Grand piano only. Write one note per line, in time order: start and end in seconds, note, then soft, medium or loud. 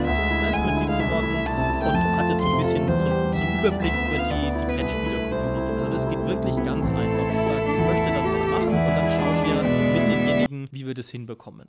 0.07 0.51 D2 soft
0.19 0.37 G#3 soft
0.30 0.49 E4 soft
0.42 0.60 G#3 soft
0.53 0.98 D2 soft
0.65 0.84 D3 soft
0.76 0.95 E4 soft
0.89 1.00 G#3 soft
1.00 1.44 C2 soft
1.11 1.30 A3 soft
1.23 1.41 E4 soft
1.34 1.53 A3 soft
1.46 1.92 C2 soft
1.57 1.77 C3 soft
1.69 1.89 E4 soft
1.81 1.94 A3 soft
1.93 2.40 F2 soft
2.05 2.24 A3 soft
2.18 2.36 F4 soft
2.30 2.48 A3 soft
2.41 2.86 F2 soft
2.53 2.71 C3 soft
2.64 2.83 F4 soft
2.76 2.88 A3 soft
2.87 3.33 E2 soft
2.99 3.18 G3 soft
3.11 3.30 G4 soft
3.23 3.42 G3 soft
3.35 3.80 E2 soft
3.47 3.65 E3 soft
3.59 3.77 G4 soft
3.71 3.82 G3 soft
3.82 4.28 D2 soft
3.94 4.13 B3 soft
4.06 4.25 F4 soft
4.18 4.30 B3 soft
4.30 4.79 D2 soft
4.43 4.62 B3 soft
4.55 4.75 E4 soft
4.68 4.80 B3 soft
4.81 5.30 C2 soft
4.93 5.14 A3 soft
5.06 5.26 E4 soft
5.19 5.39 A3 soft
5.32 5.80 C2 soft
5.44 5.64 C3 soft
5.57 5.77 E4 soft
5.69 5.89 A3 soft
5.81 6.30 C2 soft
5.94 6.14 C3 soft
6.07 6.27 E4 soft
6.19 6.39 A3 soft
6.32 6.80 C2 soft
6.44 6.65 C3 soft
6.57 6.77 E4 soft
6.69 6.82 A3 soft
6.82 7.74 A1 soft
6.98 7.24 A3 soft
7.14 7.39 E4 soft
7.30 7.55 A3 soft
7.46 7.71 A4 soft
7.62 7.87 A3 soft
7.77 8.02 E2 soft
7.93 8.18 A3 soft
8.09 8.34 E4 soft
8.25 8.50 A3 soft
8.40 8.65 A4 soft
8.56 8.72 A3 soft
8.72 9.62 E2 soft
8.87 9.12 G#3 soft
9.03 9.27 E4 soft
9.18 9.43 G#3 soft
9.34 9.59 D5 soft
9.49 9.74 G#3 soft
9.65 9.89 B2 soft
9.80 10.05 G#3 soft
9.96 10.20 E4 soft
10.12 10.36 G#3 soft
10.27 10.46 D5 soft
10.42 10.46 G#3 soft